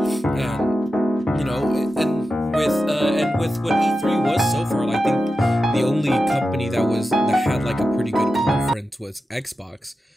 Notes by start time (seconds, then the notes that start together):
Already playing: G#3 B3 D#4 E4 F#4
0.24 C#2
0.59 G#3 B3 D#4 E4 F#4
0.93 G#3 B3 D#4 E4 F#4
1.27 C#2
1.62 G#3 B3 D#4 E4 F#4
1.96 G#3 B3 D#4 E4 F#4
2.30 D#2
2.54 D#5
2.65 F3 G#3 C4 C#4 D#4
3.00 F3 G#3 C4 C#4 D#4 C#5
3.22 F5
3.34 A#1
3.69 F3 G#3 C4 C#4 D#4 G5
4.03 F3 G#3 C4 C#4 D#4
4.25 F5
4.37 A#1 G#5
4.70 F3 G#3 C4 C#4 D#4
4.94 G5
5.05 F3 G#3 C4 C#4 D#4
5.39 A#1 A#2 F5
5.63 G#5
5.73 F3 G#3 C4 C#4 D#4
6.07 F3 G#3 C4 C#4 D#4
6.12 G5
6.30 F5
6.41 F#2
6.76 F#3 G#3 B3 D#4 E4
7.11 F#3 G#3 B3 D#4 E4 G#5
7.33 F#5
7.46 C#2
7.78 F#3 G#3 B3 D#4 E4
8.13 F#3 G#3 B3 D#4 E4 B5
8.35 A#5
8.47 C#2 C#3 G#5
8.68 A#5